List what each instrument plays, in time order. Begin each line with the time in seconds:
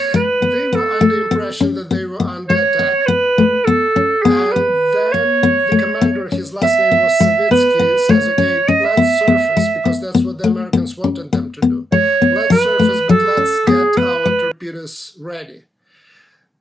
Already playing: clarinet C#5
0.14 steel-string acoustic guitar G#3, clarinet B4
0.42 steel-string acoustic guitar B3
0.73 steel-string acoustic guitar B3, clarinet A4
1.01 steel-string acoustic guitar A3
1.31 steel-string acoustic guitar B3
1.61 steel-string acoustic guitar C#4
1.91 steel-string acoustic guitar B3
2.20 steel-string acoustic guitar B3
2.49 steel-string acoustic guitar G#3, clarinet C#5
2.79 steel-string acoustic guitar B3
3.06 steel-string acoustic guitar B3, clarinet B4
3.38 steel-string acoustic guitar A3
3.65 steel-string acoustic guitar B3, clarinet A4
3.96 steel-string acoustic guitar C#4
4.22 steel-string acoustic guitar B3, clarinet G#4
4.52 clarinet B4
4.56 steel-string acoustic guitar B3
5.12 clarinet C#5, muted steel-string acoustic guitar stroke
5.43 steel-string acoustic guitar B3
5.72 steel-string acoustic guitar A3
6.01 steel-string acoustic guitar B3
6.32 steel-string acoustic guitar C#4
6.62 steel-string acoustic guitar B3, clarinet E5
6.91 steel-string acoustic guitar B3
7.20 steel-string acoustic guitar G#3
7.51 steel-string acoustic guitar B3, clarinet B4
7.79 steel-string acoustic guitar B3
8.09 steel-string acoustic guitar A3, clarinet C#5
8.38 steel-string acoustic guitar C#4
8.68 steel-string acoustic guitar C#4, clarinet D#5
8.84 clarinet E5
8.97 steel-string acoustic guitar B3
9.28 steel-string acoustic guitar B3
9.57 steel-string acoustic guitar G#3
9.85 steel-string acoustic guitar B3
10.15 steel-string acoustic guitar B3
10.44 steel-string acoustic guitar A3
10.73 steel-string acoustic guitar B3
11.04 steel-string acoustic guitar C#4
11.33 steel-string acoustic guitar B3
11.62 steel-string acoustic guitar B3
11.92 steel-string acoustic guitar G#3, clarinet C#5
12.22 steel-string acoustic guitar B3
12.50 steel-string acoustic guitar F#3, clarinet B4
12.79 steel-string acoustic guitar A3
13.09 steel-string acoustic guitar F#3, clarinet A4
13.37 steel-string acoustic guitar C#4
13.67 steel-string acoustic guitar B3, clarinet G#4
13.97 steel-string acoustic guitar B3, clarinet B4
14.26 steel-string acoustic guitar G#3